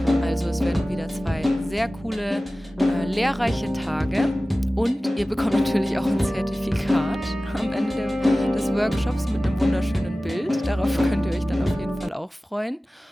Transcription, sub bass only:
0.00 0.72 C2 medium
0.75 1.74 E1 medium
1.77 2.07 G#1 loud
2.11 2.27 E1 medium
2.45 3.44 E1 medium
3.47 4.47 A1 loud
4.50 4.80 C2 loud
5.18 5.34 A1 loud
5.36 6.17 A1 medium
6.20 7.19 G1 loud
7.22 7.53 A#1 loud
7.56 7.72 G1 medium
7.89 8.89 G1 medium
8.93 9.92 C2 medium
9.95 10.25 E2 loud
10.63 10.79 C2 loud
10.81 11.62 C2 medium
11.66 12.09 E1 medium

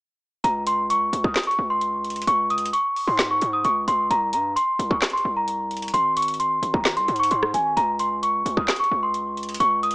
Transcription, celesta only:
0.44 0.62 A#5 loud
0.67 0.85 C6 medium
0.90 1.22 C#6 medium
1.25 1.42 D#6 medium
1.47 1.65 C#6 medium
1.70 2.24 C6 medium
2.28 2.45 C#6 loud
2.50 2.68 D#6 medium
2.73 3.05 C#6 medium
3.07 3.25 C6 medium
3.31 3.48 C#6 medium
3.53 3.62 D#6 medium
3.65 3.83 C#6 medium
3.88 4.06 C6 medium
4.11 4.29 A#5 loud
4.34 4.51 A#5 medium
4.56 4.89 C6 medium
4.91 5.09 C#6 medium
5.13 5.31 C6 medium
5.37 5.90 A#5 medium
5.94 6.12 C6 loud
6.17 6.35 C#6 medium
6.40 6.72 C6 medium
6.74 6.92 A#5 medium
6.97 7.15 C6 medium
7.19 7.29 C#6 medium
7.31 7.49 C6 medium
7.54 7.72 G#5 medium
7.77 7.95 A#5 loud
8.00 8.18 C6 medium
8.23 8.55 C#6 medium
8.57 8.75 D#6 medium
8.80 8.98 C#6 medium
9.03 9.57 C6 medium
9.60 9.78 C#6 loud
9.83 9.95 D#6 medium

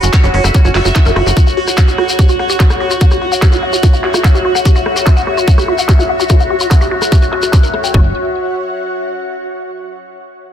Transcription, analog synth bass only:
0.03 0.10 F#1 medium
0.24 0.30 F#1 medium
0.34 0.40 F#1 loud
0.44 0.51 F#1 loud
0.65 0.71 F#1 medium
0.75 0.82 F#1 loud
0.85 0.92 F#1 medium
1.06 1.12 F#1 medium
1.16 1.23 F#1 loud
1.26 1.33 F#1 loud
7.94 8.13 F#1 medium

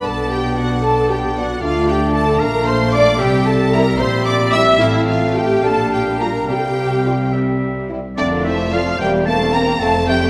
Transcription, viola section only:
0.05 0.32 A4 medium
0.32 0.57 G4 medium
0.57 0.83 F#4 medium
0.83 1.09 A4 medium
1.09 1.36 G4 medium
1.36 1.62 F#4 medium
1.62 1.88 F4 medium
1.88 2.15 G4 medium
2.15 2.41 A4 medium
2.41 2.68 A#4 medium
2.68 2.94 C5 medium
2.94 3.20 D5 loud
3.21 3.47 G4 loud
3.47 3.74 A4 medium
3.74 4.00 A#4 loud
4.00 4.27 C5 loud
4.26 4.53 D5 loud
4.53 4.81 E5 loud
4.80 5.08 E4 loud
5.08 5.36 F4 medium
5.36 5.64 G4 loud
5.65 5.93 A4 medium
5.92 6.20 G4 medium
6.21 6.49 A#4 medium
6.49 6.52 G4 medium
6.56 6.64 A4 medium
6.63 7.34 G4 medium
8.18 8.44 D4 medium
8.46 8.73 E4 medium
8.73 8.81 F4 medium
9.01 9.27 G4 medium
9.27 9.54 A4 medium
9.53 9.81 A#4 medium
9.81 10.08 A4 medium
10.08 10.16 G4 medium

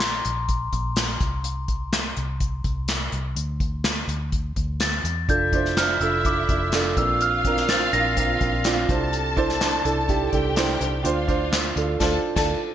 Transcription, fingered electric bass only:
0.00 0.21 A#1 medium
0.25 0.70 A#1 medium
0.72 1.17 A#1 medium
1.21 2.13 C2 medium
2.17 2.62 C2 medium
2.64 3.09 C2 medium
3.12 3.35 C2 medium
3.36 4.05 D2 medium
4.08 4.53 D2 medium
4.56 5.01 D2 medium
5.04 5.26 E2 medium
5.29 5.97 F1 medium
6.00 6.45 F1 medium
6.49 6.93 F1 medium
6.97 7.89 A#1 medium
7.93 8.37 A#1 medium
8.41 8.85 A#1 medium
8.89 9.81 C2 medium
9.85 10.29 C2 medium
10.33 10.77 C2 medium
10.81 11.03 C2 medium
11.04 11.73 D2 medium
11.76 11.98 D2 medium
12.00 12.17 D2 medium
12.36 12.53 D2 medium

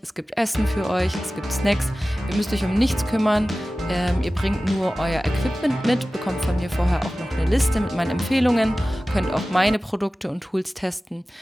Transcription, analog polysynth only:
0.54 0.90 D4 medium
0.54 0.90 D#4 medium
0.54 0.91 G4 medium
0.54 0.91 A4 medium
1.13 1.85 D4 medium
1.13 1.85 D#4 medium
1.13 1.85 G4 medium
1.13 1.85 A4 medium
2.89 3.25 C4 medium
2.89 3.26 D#4 medium
2.89 3.26 G4 medium
2.89 3.26 A4 medium
3.48 4.20 C4 medium
3.48 4.20 D#4 medium
3.48 4.20 G4 medium
3.48 4.20 A4 medium
5.25 5.78 D4 medium
5.25 5.79 D#4 medium
5.25 5.79 G4 medium
5.25 5.79 A4 medium
6.13 6.58 D4 medium
6.13 6.58 D#4 medium
6.13 6.59 G4 medium
6.13 6.59 A4 medium
6.72 6.87 G4 medium
6.72 6.87 D#5 medium
6.88 7.16 F4 medium
6.88 7.16 D5 medium
7.17 7.31 D#4 medium
7.17 7.30 C5 medium
7.30 7.46 C4 medium
7.30 7.46 A4 medium
7.46 7.59 G4 medium
7.59 8.13 C4 medium
7.59 8.14 D#4 medium
7.59 8.14 G4 medium
7.59 8.14 A4 loud
8.48 8.94 C4 medium
8.48 8.94 D#4 medium
8.48 8.94 G4 medium
8.48 8.94 A4 medium
9.23 9.66 C4 medium
9.23 9.37 D#4 medium
9.23 9.37 G4 medium
9.23 9.37 A4 medium
9.52 9.66 D#4 medium
9.52 9.65 C5 medium
9.66 9.74 G4 medium
9.66 9.74 D#5 medium

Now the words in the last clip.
Es gibt Essen für euch. Es gibt Snacks. Ihr müsst euch um nichts kümmern. Ähm, ihr bringt nur euer Equipment mit, bekommt von mir vorher auch noch eine Liste mit meinen Empfehlungen, könnt auch meine Produkte und Tools testen.